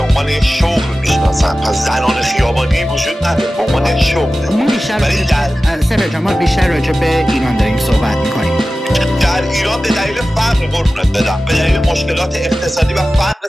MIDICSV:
0, 0, Header, 1, 7, 480
1, 0, Start_track
1, 0, Tempo, 652174
1, 1031, Time_signature, 4, 2, 24, 8
1, 9811, End_track
2, 0, Start_track
2, 0, Title_t, "Vibraphone"
2, 0, Program_c, 0, 11
2, 807, Note_on_c, 0, 79, 106
2, 1413, Note_off_c, 0, 79, 0
2, 1421, Note_on_c, 0, 79, 105
2, 1772, Note_off_c, 0, 79, 0
2, 1774, Note_on_c, 0, 72, 84
2, 2009, Note_off_c, 0, 72, 0
2, 2009, Note_on_c, 0, 76, 95
2, 2247, Note_off_c, 0, 76, 0
2, 2252, Note_on_c, 0, 74, 94
2, 2802, Note_on_c, 0, 77, 68
2, 2812, Note_off_c, 0, 74, 0
2, 2849, Note_off_c, 0, 77, 0
2, 2850, Note_on_c, 0, 76, 80
2, 4256, Note_off_c, 0, 76, 0
2, 4595, Note_on_c, 0, 78, 71
2, 4637, Note_off_c, 0, 78, 0
2, 4638, Note_on_c, 0, 79, 97
2, 5242, Note_off_c, 0, 79, 0
2, 5251, Note_on_c, 0, 79, 98
2, 5602, Note_on_c, 0, 72, 88
2, 5606, Note_off_c, 0, 79, 0
2, 6210, Note_off_c, 0, 72, 0
2, 6219, Note_on_c, 0, 72, 85
2, 6536, Note_off_c, 0, 72, 0
2, 6569, Note_on_c, 0, 74, 84
2, 7250, Note_off_c, 0, 74, 0
2, 8238, Note_on_c, 0, 76, 85
2, 8579, Note_off_c, 0, 76, 0
2, 8607, Note_on_c, 0, 76, 87
2, 8718, Note_off_c, 0, 76, 0
2, 8719, Note_on_c, 0, 74, 88
2, 9060, Note_off_c, 0, 74, 0
2, 9084, Note_on_c, 0, 72, 85
2, 9133, Note_off_c, 0, 72, 0
2, 9201, Note_on_c, 0, 72, 78
2, 9541, Note_off_c, 0, 72, 0
2, 9571, Note_on_c, 0, 74, 85
2, 9811, Note_off_c, 0, 74, 0
2, 9811, End_track
3, 0, Start_track
3, 0, Title_t, "String section"
3, 0, Program_c, 1, 48
3, 0, Note_on_c, 1, 60, 79
3, 0, Note_on_c, 1, 67, 75
3, 0, Note_on_c, 1, 76, 90
3, 762, Note_off_c, 1, 67, 0
3, 763, Note_off_c, 1, 60, 0
3, 764, Note_off_c, 1, 76, 0
3, 795, Note_on_c, 1, 57, 82
3, 795, Note_on_c, 1, 65, 84
3, 798, Note_on_c, 1, 74, 94
3, 4603, Note_off_c, 1, 57, 0
3, 4603, Note_off_c, 1, 65, 0
3, 4604, Note_off_c, 1, 74, 0
3, 4879, Note_on_c, 1, 76, 80
3, 4880, Note_on_c, 1, 67, 76
3, 4881, Note_on_c, 1, 83, 88
3, 8447, Note_off_c, 1, 67, 0
3, 8447, Note_off_c, 1, 76, 0
3, 8447, Note_off_c, 1, 83, 0
3, 9429, Note_on_c, 1, 65, 85
3, 9431, Note_on_c, 1, 81, 99
3, 9434, Note_on_c, 1, 88, 89
3, 9811, Note_off_c, 1, 65, 0
3, 9811, Note_off_c, 1, 81, 0
3, 9811, Note_off_c, 1, 88, 0
3, 9811, End_track
4, 0, Start_track
4, 0, Title_t, "Grand piano"
4, 0, Program_c, 2, 0
4, 0, Control_c, 2, 64, 127
4, 0, Note_on_c, 2, 55, 70
4, 0, Note_on_c, 2, 60, 63
4, 0, Note_on_c, 2, 62, 61
4, 0, Note_on_c, 2, 64, 61
4, 0, Note_on_c, 2, 72, 75
4, 783, Note_on_c, 2, 53, 79
4, 790, Note_off_c, 2, 60, 0
4, 790, Note_on_c, 2, 60, 69
4, 793, Note_off_c, 2, 62, 0
4, 793, Note_on_c, 2, 62, 73
4, 799, Note_off_c, 2, 64, 0
4, 799, Control_c, 2, 64, 0
4, 799, Note_on_c, 2, 64, 67
4, 802, Note_off_c, 2, 72, 0
4, 807, Note_off_c, 2, 55, 0
4, 807, Note_on_c, 2, 69, 83
4, 946, Control_c, 2, 64, 127
4, 1559, Note_off_c, 2, 53, 0
4, 1562, Note_off_c, 2, 60, 0
4, 1564, Note_off_c, 2, 62, 0
4, 1567, Note_off_c, 2, 64, 0
4, 1571, Note_off_c, 2, 69, 0
4, 2703, Note_on_c, 2, 53, 74
4, 2709, Note_on_c, 2, 60, 69
4, 2715, Note_on_c, 2, 62, 69
4, 2721, Note_on_c, 2, 64, 68
4, 2725, Note_on_c, 2, 69, 85
4, 2869, Note_off_c, 2, 53, 0
4, 2872, Note_off_c, 2, 60, 0
4, 2875, Note_off_c, 2, 62, 0
4, 2878, Note_off_c, 2, 64, 0
4, 2880, Note_off_c, 2, 69, 0
4, 2945, Note_on_c, 2, 53, 69
4, 2951, Note_on_c, 2, 60, 59
4, 2953, Note_on_c, 2, 62, 60
4, 2962, Note_on_c, 2, 64, 63
4, 2966, Note_on_c, 2, 71, 78
4, 3576, Note_off_c, 2, 53, 0
4, 3579, Note_off_c, 2, 60, 0
4, 3580, Note_off_c, 2, 62, 0
4, 3585, Note_off_c, 2, 64, 0
4, 3587, Note_off_c, 2, 71, 0
4, 4616, Note_on_c, 2, 53, 69
4, 4625, Note_on_c, 2, 60, 65
4, 4627, Note_on_c, 2, 62, 66
4, 4633, Note_on_c, 2, 64, 65
4, 4640, Note_on_c, 2, 69, 82
4, 4785, Note_off_c, 2, 53, 0
4, 4790, Note_off_c, 2, 60, 0
4, 4790, Note_off_c, 2, 62, 0
4, 4793, Note_off_c, 2, 64, 0
4, 4797, Note_off_c, 2, 69, 0
4, 4858, Note_on_c, 2, 55, 64
4, 4862, Note_on_c, 2, 60, 62
4, 4870, Note_on_c, 2, 62, 62
4, 4873, Note_on_c, 2, 64, 63
4, 4879, Note_on_c, 2, 71, 74
4, 4881, Control_c, 2, 64, 0
4, 5011, Control_c, 2, 64, 127
4, 5493, Note_off_c, 2, 55, 0
4, 5494, Note_off_c, 2, 60, 0
4, 5498, Note_off_c, 2, 62, 0
4, 5500, Note_off_c, 2, 64, 0
4, 5503, Note_off_c, 2, 71, 0
4, 6541, Note_on_c, 2, 55, 77
4, 6547, Note_on_c, 2, 60, 68
4, 6552, Note_on_c, 2, 62, 63
4, 6557, Note_on_c, 2, 64, 65
4, 6563, Note_on_c, 2, 71, 80
4, 6708, Note_off_c, 2, 55, 0
4, 6711, Note_off_c, 2, 60, 0
4, 6713, Note_off_c, 2, 62, 0
4, 6716, Note_off_c, 2, 64, 0
4, 6719, Note_off_c, 2, 71, 0
4, 6780, Note_on_c, 2, 55, 69
4, 6786, Note_on_c, 2, 60, 64
4, 6790, Note_on_c, 2, 62, 63
4, 6798, Note_on_c, 2, 64, 64
4, 6802, Note_on_c, 2, 71, 75
4, 7414, Note_off_c, 2, 55, 0
4, 7417, Note_off_c, 2, 60, 0
4, 7419, Note_off_c, 2, 62, 0
4, 7423, Note_off_c, 2, 64, 0
4, 7425, Note_off_c, 2, 71, 0
4, 8463, Note_on_c, 2, 53, 78
4, 8469, Note_on_c, 2, 60, 76
4, 8475, Note_on_c, 2, 62, 73
4, 8481, Note_on_c, 2, 64, 72
4, 8482, Control_c, 2, 64, 0
4, 8484, Note_on_c, 2, 69, 88
4, 8605, Control_c, 2, 64, 127
4, 9240, Note_off_c, 2, 53, 0
4, 9243, Note_off_c, 2, 60, 0
4, 9246, Note_off_c, 2, 62, 0
4, 9249, Note_off_c, 2, 64, 0
4, 9250, Note_off_c, 2, 69, 0
4, 9811, End_track
5, 0, Start_track
5, 0, Title_t, "Trombone section"
5, 0, Program_c, 3, 61
5, 4867, Note_on_c, 3, 43, 72
5, 4867, Note_on_c, 3, 52, 74
5, 4867, Note_on_c, 3, 60, 81
5, 8200, Note_off_c, 3, 43, 0
5, 8200, Note_off_c, 3, 52, 0
5, 8200, Note_off_c, 3, 60, 0
5, 9427, Note_on_c, 3, 57, 80
5, 9428, Note_on_c, 3, 65, 88
5, 9429, Note_on_c, 3, 60, 81
5, 9811, Note_off_c, 3, 57, 0
5, 9811, Note_off_c, 3, 60, 0
5, 9811, Note_off_c, 3, 65, 0
5, 9811, End_track
6, 0, Start_track
6, 0, Title_t, "Fingered electric bass"
6, 0, Program_c, 4, 33
6, 73, Note_on_c, 4, 31, 99
6, 286, Note_off_c, 4, 31, 0
6, 444, Note_on_c, 4, 43, 82
6, 541, Note_off_c, 4, 43, 0
6, 550, Note_on_c, 4, 36, 81
6, 764, Note_off_c, 4, 36, 0
6, 794, Note_on_c, 4, 38, 95
6, 1647, Note_off_c, 4, 38, 0
6, 1756, Note_on_c, 4, 38, 98
6, 1994, Note_off_c, 4, 38, 0
6, 1994, Note_on_c, 4, 36, 106
6, 2206, Note_off_c, 4, 36, 0
6, 2358, Note_on_c, 4, 40, 82
6, 2457, Note_off_c, 4, 40, 0
6, 2707, Note_on_c, 4, 36, 80
6, 2922, Note_off_c, 4, 36, 0
6, 2954, Note_on_c, 4, 38, 105
6, 3281, Note_off_c, 4, 38, 0
6, 3664, Note_on_c, 4, 36, 95
6, 3880, Note_off_c, 4, 36, 0
6, 3908, Note_on_c, 4, 35, 97
6, 4122, Note_off_c, 4, 35, 0
6, 4278, Note_on_c, 4, 33, 85
6, 4377, Note_off_c, 4, 33, 0
6, 4387, Note_on_c, 4, 45, 82
6, 4602, Note_off_c, 4, 45, 0
6, 4755, Note_on_c, 4, 35, 82
6, 4855, Note_off_c, 4, 35, 0
6, 4871, Note_on_c, 4, 36, 98
6, 5561, Note_off_c, 4, 36, 0
6, 5589, Note_on_c, 4, 35, 87
6, 5803, Note_off_c, 4, 35, 0
6, 5826, Note_on_c, 4, 38, 96
6, 6042, Note_off_c, 4, 38, 0
6, 6197, Note_on_c, 4, 40, 75
6, 6297, Note_off_c, 4, 40, 0
6, 6549, Note_on_c, 4, 35, 84
6, 6791, Note_off_c, 4, 35, 0
6, 6791, Note_on_c, 4, 36, 105
6, 7482, Note_off_c, 4, 36, 0
6, 7511, Note_on_c, 4, 33, 90
6, 7725, Note_off_c, 4, 33, 0
6, 7748, Note_on_c, 4, 31, 97
6, 7963, Note_off_c, 4, 31, 0
6, 8123, Note_on_c, 4, 43, 81
6, 8220, Note_off_c, 4, 43, 0
6, 8232, Note_on_c, 4, 36, 81
6, 8445, Note_off_c, 4, 36, 0
6, 8476, Note_on_c, 4, 38, 100
6, 9328, Note_off_c, 4, 38, 0
6, 9435, Note_on_c, 4, 38, 94
6, 9672, Note_off_c, 4, 38, 0
6, 9672, Note_on_c, 4, 36, 100
6, 9811, Note_off_c, 4, 36, 0
6, 9811, End_track
7, 0, Start_track
7, 0, Title_t, "Drums"
7, 71, Note_on_c, 9, 36, 91
7, 77, Note_on_c, 9, 62, 31
7, 77, Note_on_c, 9, 63, 69
7, 78, Note_on_c, 9, 42, 75
7, 144, Note_off_c, 9, 36, 0
7, 150, Note_off_c, 9, 62, 0
7, 150, Note_off_c, 9, 63, 0
7, 151, Note_off_c, 9, 42, 0
7, 199, Note_on_c, 9, 42, 32
7, 203, Note_on_c, 9, 62, 30
7, 273, Note_off_c, 9, 42, 0
7, 276, Note_off_c, 9, 62, 0
7, 308, Note_on_c, 9, 36, 86
7, 308, Note_on_c, 9, 42, 83
7, 381, Note_off_c, 9, 42, 0
7, 382, Note_off_c, 9, 36, 0
7, 443, Note_on_c, 9, 36, 81
7, 445, Note_on_c, 9, 42, 60
7, 516, Note_off_c, 9, 36, 0
7, 519, Note_off_c, 9, 42, 0
7, 560, Note_on_c, 9, 62, 33
7, 560, Note_on_c, 9, 63, 67
7, 564, Note_on_c, 9, 38, 104
7, 634, Note_off_c, 9, 62, 0
7, 634, Note_off_c, 9, 63, 0
7, 637, Note_off_c, 9, 38, 0
7, 682, Note_on_c, 9, 42, 34
7, 686, Note_on_c, 9, 62, 30
7, 756, Note_off_c, 9, 42, 0
7, 760, Note_off_c, 9, 62, 0
7, 788, Note_on_c, 9, 63, 56
7, 788, Note_on_c, 9, 64, 78
7, 789, Note_on_c, 9, 46, 59
7, 861, Note_off_c, 9, 63, 0
7, 861, Note_off_c, 9, 64, 0
7, 863, Note_off_c, 9, 46, 0
7, 920, Note_on_c, 9, 42, 54
7, 921, Note_on_c, 9, 36, 85
7, 994, Note_off_c, 9, 42, 0
7, 995, Note_off_c, 9, 36, 0
7, 1032, Note_on_c, 9, 42, 85
7, 1033, Note_on_c, 9, 36, 114
7, 1033, Note_on_c, 9, 62, 28
7, 1106, Note_off_c, 9, 42, 0
7, 1107, Note_off_c, 9, 36, 0
7, 1107, Note_off_c, 9, 62, 0
7, 1159, Note_on_c, 9, 42, 35
7, 1232, Note_off_c, 9, 42, 0
7, 1268, Note_on_c, 9, 63, 73
7, 1273, Note_on_c, 9, 42, 71
7, 1342, Note_off_c, 9, 63, 0
7, 1347, Note_off_c, 9, 42, 0
7, 1402, Note_on_c, 9, 42, 49
7, 1475, Note_off_c, 9, 42, 0
7, 1514, Note_on_c, 9, 62, 36
7, 1528, Note_on_c, 9, 38, 110
7, 1588, Note_off_c, 9, 62, 0
7, 1602, Note_off_c, 9, 38, 0
7, 1636, Note_on_c, 9, 63, 70
7, 1649, Note_on_c, 9, 42, 36
7, 1709, Note_off_c, 9, 63, 0
7, 1723, Note_off_c, 9, 42, 0
7, 1755, Note_on_c, 9, 42, 71
7, 1756, Note_on_c, 9, 36, 92
7, 1758, Note_on_c, 9, 64, 66
7, 1829, Note_off_c, 9, 36, 0
7, 1829, Note_off_c, 9, 42, 0
7, 1832, Note_off_c, 9, 64, 0
7, 1886, Note_on_c, 9, 63, 76
7, 1891, Note_on_c, 9, 42, 53
7, 1960, Note_off_c, 9, 63, 0
7, 1964, Note_off_c, 9, 42, 0
7, 1993, Note_on_c, 9, 36, 90
7, 1997, Note_on_c, 9, 62, 32
7, 1997, Note_on_c, 9, 63, 70
7, 2004, Note_on_c, 9, 42, 78
7, 2067, Note_off_c, 9, 36, 0
7, 2070, Note_off_c, 9, 62, 0
7, 2070, Note_off_c, 9, 63, 0
7, 2077, Note_off_c, 9, 42, 0
7, 2117, Note_on_c, 9, 62, 30
7, 2125, Note_on_c, 9, 42, 35
7, 2190, Note_off_c, 9, 62, 0
7, 2199, Note_off_c, 9, 42, 0
7, 2233, Note_on_c, 9, 42, 80
7, 2247, Note_on_c, 9, 38, 31
7, 2307, Note_off_c, 9, 42, 0
7, 2321, Note_off_c, 9, 38, 0
7, 2369, Note_on_c, 9, 42, 55
7, 2443, Note_off_c, 9, 42, 0
7, 2474, Note_on_c, 9, 62, 32
7, 2474, Note_on_c, 9, 63, 72
7, 2487, Note_on_c, 9, 38, 100
7, 2548, Note_off_c, 9, 62, 0
7, 2548, Note_off_c, 9, 63, 0
7, 2561, Note_off_c, 9, 38, 0
7, 2602, Note_on_c, 9, 62, 29
7, 2605, Note_on_c, 9, 42, 36
7, 2676, Note_off_c, 9, 62, 0
7, 2679, Note_off_c, 9, 42, 0
7, 2702, Note_on_c, 9, 63, 56
7, 2702, Note_on_c, 9, 64, 75
7, 2709, Note_on_c, 9, 42, 79
7, 2776, Note_off_c, 9, 63, 0
7, 2776, Note_off_c, 9, 64, 0
7, 2783, Note_off_c, 9, 42, 0
7, 2845, Note_on_c, 9, 42, 54
7, 2919, Note_off_c, 9, 42, 0
7, 2948, Note_on_c, 9, 62, 26
7, 2953, Note_on_c, 9, 36, 112
7, 2954, Note_on_c, 9, 42, 89
7, 3022, Note_off_c, 9, 62, 0
7, 3027, Note_off_c, 9, 36, 0
7, 3028, Note_off_c, 9, 42, 0
7, 3073, Note_on_c, 9, 62, 35
7, 3080, Note_on_c, 9, 42, 34
7, 3147, Note_off_c, 9, 62, 0
7, 3154, Note_off_c, 9, 42, 0
7, 3180, Note_on_c, 9, 63, 71
7, 3190, Note_on_c, 9, 42, 77
7, 3254, Note_off_c, 9, 63, 0
7, 3264, Note_off_c, 9, 42, 0
7, 3318, Note_on_c, 9, 42, 48
7, 3392, Note_off_c, 9, 42, 0
7, 3430, Note_on_c, 9, 62, 36
7, 3443, Note_on_c, 9, 38, 108
7, 3504, Note_off_c, 9, 62, 0
7, 3516, Note_off_c, 9, 38, 0
7, 3556, Note_on_c, 9, 63, 72
7, 3562, Note_on_c, 9, 42, 33
7, 3630, Note_off_c, 9, 63, 0
7, 3636, Note_off_c, 9, 42, 0
7, 3670, Note_on_c, 9, 42, 66
7, 3676, Note_on_c, 9, 64, 68
7, 3744, Note_off_c, 9, 42, 0
7, 3749, Note_off_c, 9, 64, 0
7, 3802, Note_on_c, 9, 63, 75
7, 3804, Note_on_c, 9, 42, 52
7, 3876, Note_off_c, 9, 63, 0
7, 3877, Note_off_c, 9, 42, 0
7, 3910, Note_on_c, 9, 36, 95
7, 3910, Note_on_c, 9, 63, 66
7, 3918, Note_on_c, 9, 42, 78
7, 3984, Note_off_c, 9, 36, 0
7, 3984, Note_off_c, 9, 63, 0
7, 3992, Note_off_c, 9, 42, 0
7, 4034, Note_on_c, 9, 62, 30
7, 4037, Note_on_c, 9, 42, 34
7, 4107, Note_off_c, 9, 62, 0
7, 4111, Note_off_c, 9, 42, 0
7, 4146, Note_on_c, 9, 36, 85
7, 4147, Note_on_c, 9, 42, 87
7, 4220, Note_off_c, 9, 36, 0
7, 4221, Note_off_c, 9, 42, 0
7, 4280, Note_on_c, 9, 36, 77
7, 4281, Note_on_c, 9, 42, 59
7, 4353, Note_off_c, 9, 36, 0
7, 4354, Note_off_c, 9, 42, 0
7, 4393, Note_on_c, 9, 63, 75
7, 4397, Note_on_c, 9, 38, 106
7, 4466, Note_off_c, 9, 63, 0
7, 4470, Note_off_c, 9, 38, 0
7, 4518, Note_on_c, 9, 42, 36
7, 4522, Note_on_c, 9, 62, 29
7, 4591, Note_off_c, 9, 42, 0
7, 4596, Note_off_c, 9, 62, 0
7, 4622, Note_on_c, 9, 42, 76
7, 4624, Note_on_c, 9, 63, 50
7, 4624, Note_on_c, 9, 64, 76
7, 4696, Note_off_c, 9, 42, 0
7, 4697, Note_off_c, 9, 63, 0
7, 4697, Note_off_c, 9, 64, 0
7, 4753, Note_on_c, 9, 42, 57
7, 4757, Note_on_c, 9, 36, 87
7, 4826, Note_off_c, 9, 42, 0
7, 4831, Note_off_c, 9, 36, 0
7, 4864, Note_on_c, 9, 62, 27
7, 4868, Note_on_c, 9, 42, 89
7, 4869, Note_on_c, 9, 36, 112
7, 4938, Note_off_c, 9, 62, 0
7, 4941, Note_off_c, 9, 42, 0
7, 4943, Note_off_c, 9, 36, 0
7, 4992, Note_on_c, 9, 62, 33
7, 4996, Note_on_c, 9, 42, 35
7, 5065, Note_off_c, 9, 62, 0
7, 5069, Note_off_c, 9, 42, 0
7, 5104, Note_on_c, 9, 42, 76
7, 5104, Note_on_c, 9, 63, 75
7, 5177, Note_off_c, 9, 42, 0
7, 5177, Note_off_c, 9, 63, 0
7, 5232, Note_on_c, 9, 42, 51
7, 5306, Note_off_c, 9, 42, 0
7, 5348, Note_on_c, 9, 62, 36
7, 5357, Note_on_c, 9, 38, 106
7, 5422, Note_off_c, 9, 62, 0
7, 5431, Note_off_c, 9, 38, 0
7, 5472, Note_on_c, 9, 62, 34
7, 5472, Note_on_c, 9, 63, 72
7, 5545, Note_off_c, 9, 62, 0
7, 5545, Note_off_c, 9, 63, 0
7, 5585, Note_on_c, 9, 42, 71
7, 5588, Note_on_c, 9, 64, 69
7, 5590, Note_on_c, 9, 36, 90
7, 5658, Note_off_c, 9, 42, 0
7, 5662, Note_off_c, 9, 64, 0
7, 5663, Note_off_c, 9, 36, 0
7, 5719, Note_on_c, 9, 63, 78
7, 5722, Note_on_c, 9, 42, 50
7, 5793, Note_off_c, 9, 63, 0
7, 5796, Note_off_c, 9, 42, 0
7, 5829, Note_on_c, 9, 36, 92
7, 5834, Note_on_c, 9, 63, 68
7, 5837, Note_on_c, 9, 42, 79
7, 5902, Note_off_c, 9, 36, 0
7, 5908, Note_off_c, 9, 63, 0
7, 5910, Note_off_c, 9, 42, 0
7, 5956, Note_on_c, 9, 62, 29
7, 6030, Note_off_c, 9, 62, 0
7, 6068, Note_on_c, 9, 42, 86
7, 6141, Note_off_c, 9, 42, 0
7, 6201, Note_on_c, 9, 42, 58
7, 6275, Note_off_c, 9, 42, 0
7, 6314, Note_on_c, 9, 63, 72
7, 6321, Note_on_c, 9, 38, 101
7, 6388, Note_off_c, 9, 63, 0
7, 6394, Note_off_c, 9, 38, 0
7, 6441, Note_on_c, 9, 42, 34
7, 6514, Note_off_c, 9, 42, 0
7, 6547, Note_on_c, 9, 46, 54
7, 6547, Note_on_c, 9, 63, 50
7, 6547, Note_on_c, 9, 64, 73
7, 6620, Note_off_c, 9, 46, 0
7, 6621, Note_off_c, 9, 63, 0
7, 6621, Note_off_c, 9, 64, 0
7, 6677, Note_on_c, 9, 42, 56
7, 6751, Note_off_c, 9, 42, 0
7, 6790, Note_on_c, 9, 36, 112
7, 6790, Note_on_c, 9, 42, 90
7, 6864, Note_off_c, 9, 36, 0
7, 6864, Note_off_c, 9, 42, 0
7, 6914, Note_on_c, 9, 62, 33
7, 6988, Note_off_c, 9, 62, 0
7, 7021, Note_on_c, 9, 63, 74
7, 7028, Note_on_c, 9, 42, 78
7, 7095, Note_off_c, 9, 63, 0
7, 7101, Note_off_c, 9, 42, 0
7, 7156, Note_on_c, 9, 42, 52
7, 7230, Note_off_c, 9, 42, 0
7, 7271, Note_on_c, 9, 62, 36
7, 7283, Note_on_c, 9, 38, 112
7, 7344, Note_off_c, 9, 62, 0
7, 7357, Note_off_c, 9, 38, 0
7, 7395, Note_on_c, 9, 62, 34
7, 7395, Note_on_c, 9, 63, 77
7, 7469, Note_off_c, 9, 62, 0
7, 7469, Note_off_c, 9, 63, 0
7, 7511, Note_on_c, 9, 42, 69
7, 7512, Note_on_c, 9, 64, 67
7, 7584, Note_off_c, 9, 42, 0
7, 7586, Note_off_c, 9, 64, 0
7, 7635, Note_on_c, 9, 63, 74
7, 7643, Note_on_c, 9, 42, 52
7, 7709, Note_off_c, 9, 63, 0
7, 7717, Note_off_c, 9, 42, 0
7, 7749, Note_on_c, 9, 62, 32
7, 7749, Note_on_c, 9, 63, 71
7, 7750, Note_on_c, 9, 36, 86
7, 7760, Note_on_c, 9, 42, 75
7, 7823, Note_off_c, 9, 36, 0
7, 7823, Note_off_c, 9, 62, 0
7, 7823, Note_off_c, 9, 63, 0
7, 7833, Note_off_c, 9, 42, 0
7, 7880, Note_on_c, 9, 42, 35
7, 7953, Note_off_c, 9, 42, 0
7, 7987, Note_on_c, 9, 36, 89
7, 7991, Note_on_c, 9, 42, 82
7, 8061, Note_off_c, 9, 36, 0
7, 8065, Note_off_c, 9, 42, 0
7, 8121, Note_on_c, 9, 36, 86
7, 8125, Note_on_c, 9, 42, 55
7, 8195, Note_off_c, 9, 36, 0
7, 8199, Note_off_c, 9, 42, 0
7, 8231, Note_on_c, 9, 63, 74
7, 8242, Note_on_c, 9, 38, 110
7, 8305, Note_off_c, 9, 63, 0
7, 8316, Note_off_c, 9, 38, 0
7, 8465, Note_on_c, 9, 63, 55
7, 8465, Note_on_c, 9, 64, 72
7, 8468, Note_on_c, 9, 42, 76
7, 8539, Note_off_c, 9, 63, 0
7, 8539, Note_off_c, 9, 64, 0
7, 8541, Note_off_c, 9, 42, 0
7, 8600, Note_on_c, 9, 36, 82
7, 8600, Note_on_c, 9, 42, 54
7, 8673, Note_off_c, 9, 36, 0
7, 8673, Note_off_c, 9, 42, 0
7, 8706, Note_on_c, 9, 62, 28
7, 8712, Note_on_c, 9, 36, 109
7, 8714, Note_on_c, 9, 42, 88
7, 8779, Note_off_c, 9, 62, 0
7, 8786, Note_off_c, 9, 36, 0
7, 8787, Note_off_c, 9, 42, 0
7, 8838, Note_on_c, 9, 42, 36
7, 8912, Note_off_c, 9, 42, 0
7, 8944, Note_on_c, 9, 63, 72
7, 8954, Note_on_c, 9, 42, 74
7, 9017, Note_off_c, 9, 63, 0
7, 9027, Note_off_c, 9, 42, 0
7, 9081, Note_on_c, 9, 42, 53
7, 9154, Note_off_c, 9, 42, 0
7, 9190, Note_on_c, 9, 62, 37
7, 9210, Note_on_c, 9, 38, 112
7, 9264, Note_off_c, 9, 62, 0
7, 9283, Note_off_c, 9, 38, 0
7, 9316, Note_on_c, 9, 62, 34
7, 9316, Note_on_c, 9, 63, 76
7, 9330, Note_on_c, 9, 42, 33
7, 9390, Note_off_c, 9, 62, 0
7, 9390, Note_off_c, 9, 63, 0
7, 9404, Note_off_c, 9, 42, 0
7, 9434, Note_on_c, 9, 36, 92
7, 9434, Note_on_c, 9, 42, 70
7, 9436, Note_on_c, 9, 64, 69
7, 9507, Note_off_c, 9, 42, 0
7, 9508, Note_off_c, 9, 36, 0
7, 9509, Note_off_c, 9, 64, 0
7, 9564, Note_on_c, 9, 63, 74
7, 9569, Note_on_c, 9, 42, 53
7, 9638, Note_off_c, 9, 63, 0
7, 9642, Note_off_c, 9, 42, 0
7, 9672, Note_on_c, 9, 36, 93
7, 9675, Note_on_c, 9, 62, 31
7, 9675, Note_on_c, 9, 63, 70
7, 9681, Note_on_c, 9, 42, 75
7, 9746, Note_off_c, 9, 36, 0
7, 9748, Note_off_c, 9, 62, 0
7, 9748, Note_off_c, 9, 63, 0
7, 9755, Note_off_c, 9, 42, 0
7, 9811, End_track
0, 0, End_of_file